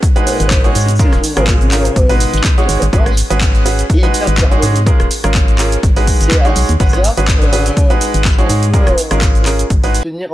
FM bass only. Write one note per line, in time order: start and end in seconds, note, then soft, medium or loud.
0.40 0.69 G#1 medium
0.75 1.05 G#2 loud
1.13 1.19 D#1 medium
1.37 1.89 G#1 medium
1.96 2.26 G#1 medium
2.34 2.40 G#1 medium
2.69 2.77 G#1 medium
2.82 2.89 G#1 loud
2.93 3.22 G#1 loud
3.30 3.83 G#1 medium
4.27 4.56 G#1 medium
4.62 4.92 G#2 loud
5.00 5.07 D#1 medium
5.24 5.77 G#1 medium
5.83 6.13 G#1 medium
6.21 6.27 G#1 medium
6.56 6.64 B1 medium
6.69 6.76 D#2 loud
6.80 7.09 G#1 loud
7.17 7.70 G#1 medium
8.14 8.43 G#1 medium
8.49 8.79 G#2 loud
8.87 8.94 D#1 medium
9.11 9.64 G#1 medium
9.70 10.00 G#1 medium